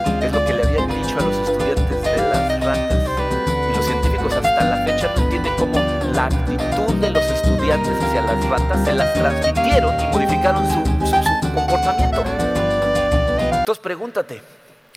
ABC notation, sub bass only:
X:1
M:4/4
L:1/8
Q:1/4=106
K:Gphr
V:1 name="Sub bass" clef=bass
D,,2 A,,,2 G,,,2 G,,,2 | C,,2 C,,2 D,,2 A,,,2 | G,,,2 G,,,2 D,,2 =B,,,2 | C,,2 C,,2 D,,2 D,,2 |
E,,2 E,,2 E,,2 E,,2 | D,,2 =A,,,2 G,,,2 =B,,,2 |]